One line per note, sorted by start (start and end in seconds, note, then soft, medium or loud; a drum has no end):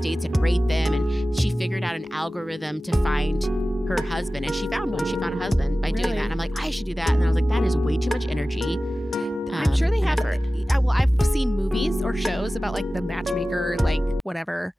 0.00 0.33 D#2 medium
0.00 0.36 A#3 medium
0.00 0.88 B3 medium
0.00 0.87 C#4 soft
0.00 0.88 D#4 medium
0.00 0.32 F#4 loud
0.00 0.85 G#4 loud
0.33 1.34 A#1 loud
0.33 0.83 A#3 medium
0.33 0.87 F#4 medium
0.33 kick medium
0.33 closed hi-hat medium
0.85 2.38 G#3 medium
0.85 2.38 C#4 medium
0.85 2.38 F4 medium
0.85 2.37 G#4 medium
0.85 closed hi-hat medium
1.38 1.88 A#2 loud
1.38 kick medium
1.38 closed hi-hat medium
2.92 5.48 D#1 loud
2.92 4.44 F#3 medium
2.92 3.42 C#4 medium
2.92 4.45 F4 medium
2.92 3.46 G#4 medium
2.92 kick loud
2.92 closed hi-hat medium
3.44 4.45 A#3 medium
3.44 4.51 F#4 medium
3.97 cross-stick loud
3.97 closed hi-hat medium
4.47 4.92 C#4 medium
4.47 4.95 A#4 loud
4.47 closed hi-hat medium
4.93 5.00 A4 medium
4.99 5.48 F#3 soft
4.99 6.52 C#4 medium
4.99 5.48 F4 medium
4.99 6.51 A#4 loud
4.99 closed hi-hat medium
5.51 7.03 D#1 loud
5.51 kick medium
5.51 closed hi-hat medium
6.03 cross-stick medium
6.03 closed hi-hat medium
6.56 closed hi-hat medium
7.06 9.10 B1 loud
7.06 7.58 A#3 medium
7.06 7.51 B3 medium
7.06 8.62 C#4 medium
7.06 9.11 D#4 medium
7.06 7.49 G#4 medium
7.06 closed hi-hat medium
7.52 7.58 G#4 medium
7.57 8.59 A#3 medium
7.57 8.57 F#4 medium
8.11 cross-stick loud
8.11 closed hi-hat medium
8.61 9.11 C#4 medium
8.61 9.10 A#4 loud
8.61 closed hi-hat medium
9.13 10.65 G#3 medium
9.13 10.66 C#4 medium
9.13 10.66 F4 medium
9.13 10.65 A#4 medium
9.13 closed hi-hat medium
9.65 10.65 A#1 medium
9.65 kick medium
9.65 closed hi-hat medium
10.17 cross-stick loud
10.17 closed hi-hat medium
10.69 10.98 A#1 loud
10.69 closed hi-hat medium
10.99 11.20 A#1 loud
10.99 kick medium
11.19 13.76 D#1 loud
11.19 11.69 C#4 medium
11.19 11.68 G#4 medium
11.19 kick loud
11.19 closed hi-hat medium
11.71 14.20 F#3 medium
11.71 12.73 A#3 medium
11.71 12.75 C#4 soft
11.71 13.27 F4 medium
11.71 12.79 F#4 medium
12.25 cross-stick loud
12.25 closed hi-hat medium
12.74 13.00 C#4 medium
12.74 12.98 A#4 medium
12.74 closed hi-hat medium
13.26 13.76 F4 medium
13.26 13.80 C#5 medium
13.26 closed hi-hat medium
13.78 14.20 D#1 medium
13.78 14.20 C#4 medium
13.78 14.20 A#4 loud
13.78 kick medium
13.78 closed hi-hat medium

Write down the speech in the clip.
dates and rate them, and she figured out an algorithm to find her husband, and she found one. She found a husband by doing that, and I'm like, I should do that. And I was like, that is way too much energy. I'm um, sure they have. effort. I, well, I've seen movies or shows about like the matchmaker, like whatever.